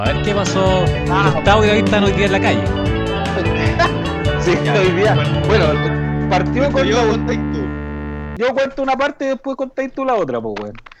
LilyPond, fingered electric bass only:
\new Staff \with { instrumentName = "Fingered electric bass" } { \clef bass \time 7/8 \key d \major \tempo 4 = 151 d,8 r16 a,,8. d8. d,8. a,,16 r16 | g,,8 r16 g,8 r16 d,8 r16 g,8. g,8 | a,,8 r16 e,8. a,8. a,,8. e,16 r16 | d,8 r16 d8 r16 a,,8 r16 d8. d8 |
d,2.~ d,8~ | d,2.~ d,8 | }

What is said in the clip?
A ver, ¿qué pasó? Ah, Gustavo y David están hoy día en la calle. Sí, Ya, hoy día. par- Bueno, partió con yo, la- contáis tú. yo cuento una parte y después contáis tú la otra, pues, weón.